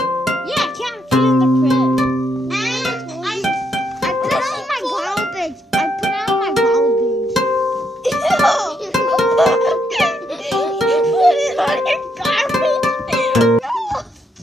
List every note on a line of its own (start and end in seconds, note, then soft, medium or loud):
0.00 2.27 F3 soft
0.00 1.12 C5 medium
0.00 0.56 D5 medium
0.00 0.26 F5 medium
0.27 1.94 F5 medium
0.57 1.98 D5 medium
1.11 4.57 C3 soft
1.11 1.70 C5 medium
1.70 3.68 C5 medium
1.98 3.83 D5 medium
2.85 4.52 F5 medium
3.44 3.73 G5 medium
3.73 5.28 G5 medium
4.02 6.01 C5 medium
4.31 6.16 D5 medium
5.17 6.84 F5 medium
5.73 6.03 G5 medium
6.03 7.58 G5 medium
6.28 8.63 G4 medium
6.56 8.69 A#4 medium
7.36 8.94 C5 medium
8.12 8.39 D5 medium
8.30 9.97 F5 soft
8.39 9.99 D5 medium
8.94 9.46 C5 medium
9.18 10.80 A#4 medium
9.46 11.04 C5 medium
10.00 10.84 D5 medium
10.51 12.87 G4 soft
10.81 12.93 A#4 medium
10.81 11.04 C#5 medium
11.04 11.67 C5 medium
11.67 12.54 C5 soft
12.25 12.49 D5 medium
12.49 12.83 D5 soft
12.54 13.12 C5 medium
12.83 13.59 D5 medium
13.12 13.59 C5 medium
13.35 13.59 A#2 medium
13.41 13.59 A#4 medium